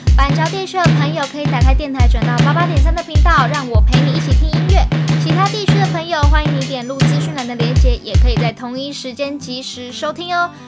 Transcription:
0, 0, Header, 1, 2, 480
1, 0, Start_track
1, 0, Tempo, 769231
1, 44, Time_signature, 4, 2, 24, 8
1, 5300, End_track
2, 0, Start_track
2, 0, Title_t, "Drums"
2, 44, Note_on_c, 9, 36, 109
2, 45, Note_on_c, 9, 42, 88
2, 107, Note_off_c, 9, 36, 0
2, 107, Note_off_c, 9, 42, 0
2, 184, Note_on_c, 9, 38, 52
2, 246, Note_off_c, 9, 38, 0
2, 285, Note_on_c, 9, 42, 73
2, 347, Note_off_c, 9, 42, 0
2, 525, Note_on_c, 9, 42, 90
2, 533, Note_on_c, 9, 38, 118
2, 587, Note_off_c, 9, 42, 0
2, 596, Note_off_c, 9, 38, 0
2, 767, Note_on_c, 9, 42, 70
2, 829, Note_off_c, 9, 42, 0
2, 906, Note_on_c, 9, 38, 45
2, 968, Note_off_c, 9, 38, 0
2, 1006, Note_on_c, 9, 36, 113
2, 1006, Note_on_c, 9, 42, 88
2, 1068, Note_off_c, 9, 36, 0
2, 1068, Note_off_c, 9, 42, 0
2, 1246, Note_on_c, 9, 36, 104
2, 1246, Note_on_c, 9, 42, 73
2, 1308, Note_off_c, 9, 36, 0
2, 1309, Note_off_c, 9, 42, 0
2, 1386, Note_on_c, 9, 38, 46
2, 1448, Note_off_c, 9, 38, 0
2, 1485, Note_on_c, 9, 42, 85
2, 1494, Note_on_c, 9, 38, 107
2, 1548, Note_off_c, 9, 42, 0
2, 1556, Note_off_c, 9, 38, 0
2, 1624, Note_on_c, 9, 38, 46
2, 1687, Note_off_c, 9, 38, 0
2, 1726, Note_on_c, 9, 36, 99
2, 1727, Note_on_c, 9, 42, 72
2, 1789, Note_off_c, 9, 36, 0
2, 1790, Note_off_c, 9, 42, 0
2, 1858, Note_on_c, 9, 42, 43
2, 1920, Note_off_c, 9, 42, 0
2, 1967, Note_on_c, 9, 36, 108
2, 1968, Note_on_c, 9, 42, 85
2, 2029, Note_off_c, 9, 36, 0
2, 2031, Note_off_c, 9, 42, 0
2, 2107, Note_on_c, 9, 38, 41
2, 2169, Note_off_c, 9, 38, 0
2, 2209, Note_on_c, 9, 42, 75
2, 2272, Note_off_c, 9, 42, 0
2, 2338, Note_on_c, 9, 36, 97
2, 2400, Note_off_c, 9, 36, 0
2, 2450, Note_on_c, 9, 42, 91
2, 2458, Note_on_c, 9, 38, 120
2, 2512, Note_off_c, 9, 42, 0
2, 2521, Note_off_c, 9, 38, 0
2, 2591, Note_on_c, 9, 38, 39
2, 2653, Note_off_c, 9, 38, 0
2, 2689, Note_on_c, 9, 36, 93
2, 2693, Note_on_c, 9, 42, 66
2, 2751, Note_off_c, 9, 36, 0
2, 2755, Note_off_c, 9, 42, 0
2, 2829, Note_on_c, 9, 38, 59
2, 2891, Note_off_c, 9, 38, 0
2, 2928, Note_on_c, 9, 36, 102
2, 2929, Note_on_c, 9, 42, 91
2, 2990, Note_off_c, 9, 36, 0
2, 2992, Note_off_c, 9, 42, 0
2, 3069, Note_on_c, 9, 38, 53
2, 3132, Note_off_c, 9, 38, 0
2, 3169, Note_on_c, 9, 42, 69
2, 3178, Note_on_c, 9, 38, 58
2, 3232, Note_off_c, 9, 42, 0
2, 3240, Note_off_c, 9, 38, 0
2, 3306, Note_on_c, 9, 38, 55
2, 3369, Note_off_c, 9, 38, 0
2, 3407, Note_on_c, 9, 42, 86
2, 3469, Note_off_c, 9, 42, 0
2, 3546, Note_on_c, 9, 38, 113
2, 3609, Note_off_c, 9, 38, 0
2, 3647, Note_on_c, 9, 42, 65
2, 3710, Note_off_c, 9, 42, 0
2, 3886, Note_on_c, 9, 36, 105
2, 3887, Note_on_c, 9, 42, 83
2, 3948, Note_off_c, 9, 36, 0
2, 3950, Note_off_c, 9, 42, 0
2, 4027, Note_on_c, 9, 38, 48
2, 4090, Note_off_c, 9, 38, 0
2, 4126, Note_on_c, 9, 42, 76
2, 4189, Note_off_c, 9, 42, 0
2, 4254, Note_on_c, 9, 81, 61
2, 4316, Note_off_c, 9, 81, 0
2, 4366, Note_on_c, 9, 42, 89
2, 4366, Note_on_c, 9, 82, 84
2, 4375, Note_on_c, 9, 38, 116
2, 4428, Note_off_c, 9, 42, 0
2, 4428, Note_off_c, 9, 82, 0
2, 4437, Note_off_c, 9, 38, 0
2, 4606, Note_on_c, 9, 42, 67
2, 4668, Note_off_c, 9, 42, 0
2, 4743, Note_on_c, 9, 38, 50
2, 4805, Note_off_c, 9, 38, 0
2, 4842, Note_on_c, 9, 42, 87
2, 4844, Note_on_c, 9, 36, 110
2, 4905, Note_off_c, 9, 42, 0
2, 4906, Note_off_c, 9, 36, 0
2, 5082, Note_on_c, 9, 42, 68
2, 5083, Note_on_c, 9, 36, 108
2, 5144, Note_off_c, 9, 42, 0
2, 5146, Note_off_c, 9, 36, 0
2, 5221, Note_on_c, 9, 38, 51
2, 5283, Note_off_c, 9, 38, 0
2, 5300, End_track
0, 0, End_of_file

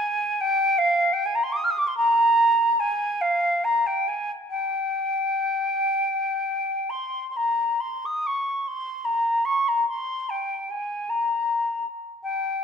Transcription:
0, 0, Header, 1, 2, 480
1, 0, Start_track
1, 0, Tempo, 764331
1, 728, Tempo, 807537
1, 1208, Time_signature, 6, 3, 24, 8
1, 1208, Tempo, 840336
1, 2648, Tempo, 925926
1, 3608, Tempo, 1013514
1, 4088, Tempo, 875912
1, 4568, Tempo, 817439
1, 6008, Tempo, 779221
1, 7213, End_track
2, 0, Start_track
2, 0, Title_t, "Flute"
2, 0, Program_c, 0, 73
2, 0, Note_on_c, 0, 80, 91
2, 253, Note_on_c, 0, 79, 86
2, 262, Note_off_c, 0, 80, 0
2, 489, Note_on_c, 0, 77, 93
2, 499, Note_off_c, 0, 79, 0
2, 708, Note_on_c, 0, 79, 80
2, 717, Note_off_c, 0, 77, 0
2, 784, Note_on_c, 0, 80, 71
2, 793, Note_off_c, 0, 79, 0
2, 840, Note_on_c, 0, 82, 67
2, 849, Note_off_c, 0, 80, 0
2, 889, Note_on_c, 0, 84, 74
2, 898, Note_off_c, 0, 82, 0
2, 942, Note_on_c, 0, 86, 73
2, 951, Note_off_c, 0, 84, 0
2, 965, Note_on_c, 0, 87, 74
2, 974, Note_off_c, 0, 86, 0
2, 1013, Note_on_c, 0, 89, 70
2, 1022, Note_off_c, 0, 87, 0
2, 1051, Note_on_c, 0, 87, 69
2, 1060, Note_off_c, 0, 89, 0
2, 1096, Note_on_c, 0, 86, 76
2, 1105, Note_off_c, 0, 87, 0
2, 1151, Note_on_c, 0, 84, 71
2, 1160, Note_off_c, 0, 86, 0
2, 1205, Note_off_c, 0, 84, 0
2, 1209, Note_on_c, 0, 82, 95
2, 1681, Note_on_c, 0, 80, 82
2, 1689, Note_off_c, 0, 82, 0
2, 1918, Note_on_c, 0, 77, 81
2, 1926, Note_off_c, 0, 80, 0
2, 2164, Note_on_c, 0, 82, 73
2, 2172, Note_off_c, 0, 77, 0
2, 2290, Note_on_c, 0, 79, 71
2, 2299, Note_off_c, 0, 82, 0
2, 2414, Note_on_c, 0, 80, 69
2, 2422, Note_off_c, 0, 79, 0
2, 2546, Note_off_c, 0, 80, 0
2, 2654, Note_on_c, 0, 79, 79
2, 3870, Note_on_c, 0, 84, 63
2, 3878, Note_off_c, 0, 79, 0
2, 4059, Note_off_c, 0, 84, 0
2, 4063, Note_on_c, 0, 84, 44
2, 4093, Note_on_c, 0, 82, 71
2, 4101, Note_off_c, 0, 84, 0
2, 4333, Note_on_c, 0, 84, 70
2, 4341, Note_off_c, 0, 82, 0
2, 4471, Note_on_c, 0, 87, 67
2, 4479, Note_off_c, 0, 84, 0
2, 4588, Note_on_c, 0, 85, 64
2, 4597, Note_off_c, 0, 87, 0
2, 4828, Note_on_c, 0, 84, 68
2, 4837, Note_off_c, 0, 85, 0
2, 5047, Note_on_c, 0, 82, 64
2, 5056, Note_off_c, 0, 84, 0
2, 5284, Note_on_c, 0, 85, 60
2, 5292, Note_off_c, 0, 82, 0
2, 5419, Note_on_c, 0, 82, 62
2, 5428, Note_off_c, 0, 85, 0
2, 5533, Note_off_c, 0, 82, 0
2, 5541, Note_on_c, 0, 84, 65
2, 5779, Note_on_c, 0, 79, 61
2, 5788, Note_off_c, 0, 84, 0
2, 6020, Note_on_c, 0, 80, 61
2, 6029, Note_off_c, 0, 79, 0
2, 6261, Note_on_c, 0, 82, 61
2, 6270, Note_off_c, 0, 80, 0
2, 6729, Note_off_c, 0, 82, 0
2, 6961, Note_on_c, 0, 79, 73
2, 7213, Note_off_c, 0, 79, 0
2, 7213, End_track
0, 0, End_of_file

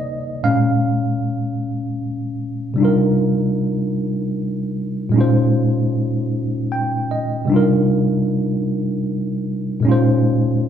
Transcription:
0, 0, Header, 1, 2, 480
1, 0, Start_track
1, 0, Tempo, 784314
1, 262, Time_signature, 6, 3, 24, 8
1, 6547, End_track
2, 0, Start_track
2, 0, Title_t, "Tine electric piano"
2, 0, Program_c, 0, 4
2, 0, Control_c, 0, 64, 127
2, 0, Note_on_c, 0, 48, 57
2, 0, Note_on_c, 0, 58, 53
2, 0, Note_on_c, 0, 63, 66
2, 0, Note_on_c, 0, 72, 86
2, 0, Note_on_c, 0, 74, 90
2, 0, Note_on_c, 0, 75, 93
2, 265, Note_on_c, 0, 46, 57
2, 269, Control_c, 0, 64, 0
2, 269, Note_on_c, 0, 77, 85
2, 270, Note_on_c, 0, 56, 52
2, 271, Note_off_c, 0, 48, 0
2, 272, Note_off_c, 0, 58, 0
2, 273, Note_off_c, 0, 74, 0
2, 273, Note_on_c, 0, 61, 63
2, 274, Note_off_c, 0, 72, 0
2, 275, Note_off_c, 0, 63, 0
2, 280, Note_off_c, 0, 75, 0
2, 393, Control_c, 0, 64, 127
2, 1201, Note_off_c, 0, 77, 0
2, 1676, Note_on_c, 0, 48, 68
2, 1679, Note_off_c, 0, 46, 0
2, 1682, Note_off_c, 0, 56, 0
2, 1683, Note_off_c, 0, 61, 0
2, 1688, Note_on_c, 0, 55, 65
2, 1701, Note_on_c, 0, 62, 61
2, 1711, Control_c, 0, 64, 0
2, 1715, Note_on_c, 0, 63, 65
2, 1729, Note_on_c, 0, 65, 62
2, 1742, Note_on_c, 0, 70, 77
2, 1823, Control_c, 0, 64, 127
2, 3104, Note_off_c, 0, 48, 0
2, 3111, Note_off_c, 0, 55, 0
2, 3117, Note_off_c, 0, 62, 0
2, 3117, Note_on_c, 0, 46, 72
2, 3124, Note_off_c, 0, 63, 0
2, 3131, Note_off_c, 0, 65, 0
2, 3132, Note_on_c, 0, 56, 66
2, 3137, Note_off_c, 0, 70, 0
2, 3145, Note_on_c, 0, 61, 61
2, 3149, Control_c, 0, 64, 0
2, 3157, Note_on_c, 0, 63, 67
2, 3171, Note_on_c, 0, 65, 65
2, 3186, Note_on_c, 0, 72, 79
2, 3266, Control_c, 0, 64, 127
2, 4112, Note_on_c, 0, 79, 62
2, 4330, Note_off_c, 0, 79, 0
2, 4353, Note_on_c, 0, 75, 64
2, 4545, Note_off_c, 0, 46, 0
2, 4552, Note_off_c, 0, 56, 0
2, 4559, Note_off_c, 0, 61, 0
2, 4561, Note_on_c, 0, 48, 73
2, 4565, Note_off_c, 0, 63, 0
2, 4571, Note_off_c, 0, 75, 0
2, 4572, Note_off_c, 0, 65, 0
2, 4574, Note_on_c, 0, 55, 68
2, 4579, Note_off_c, 0, 72, 0
2, 4588, Note_on_c, 0, 62, 68
2, 4590, Control_c, 0, 64, 0
2, 4601, Note_on_c, 0, 63, 68
2, 4613, Note_on_c, 0, 65, 66
2, 4627, Note_on_c, 0, 70, 82
2, 4681, Control_c, 0, 64, 127
2, 5987, Note_off_c, 0, 48, 0
2, 5993, Note_off_c, 0, 55, 0
2, 5999, Note_on_c, 0, 46, 74
2, 6000, Note_off_c, 0, 62, 0
2, 6007, Note_off_c, 0, 63, 0
2, 6013, Note_off_c, 0, 65, 0
2, 6013, Note_on_c, 0, 56, 67
2, 6020, Note_off_c, 0, 70, 0
2, 6027, Note_on_c, 0, 61, 72
2, 6030, Control_c, 0, 64, 0
2, 6039, Note_on_c, 0, 63, 69
2, 6053, Note_on_c, 0, 65, 69
2, 6067, Note_on_c, 0, 72, 85
2, 6120, Control_c, 0, 64, 127
2, 6547, Note_off_c, 0, 46, 0
2, 6547, Note_off_c, 0, 56, 0
2, 6547, Note_off_c, 0, 61, 0
2, 6547, Note_off_c, 0, 63, 0
2, 6547, Note_off_c, 0, 65, 0
2, 6547, Note_off_c, 0, 72, 0
2, 6547, End_track
0, 0, End_of_file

